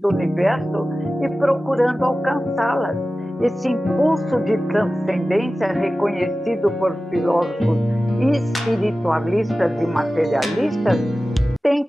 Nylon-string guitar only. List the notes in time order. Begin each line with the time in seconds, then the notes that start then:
0.11 D#3
0.59 F#3
1.05 F4
1.99 F#3 C#4 F4
2.46 C#4
2.93 F#3
3.40 B3
3.67 C#4
3.86 D#3
4.33 F#3
4.80 D#4
5.07 F4
5.74 F#3 C#4 F4
6.21 C#4
6.68 F#3
7.15 B3
7.42 C#4
7.61 A#2
8.08 G#3
8.55 F4
9.49 G#3 D4 F4
9.96 D4
10.43 G#3
10.90 B2
11.36 B2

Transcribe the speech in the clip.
do universo e procurando alcançá-las. Esse impulso de transcendência reconhecido por filósofos espiritualistas e materialistas tem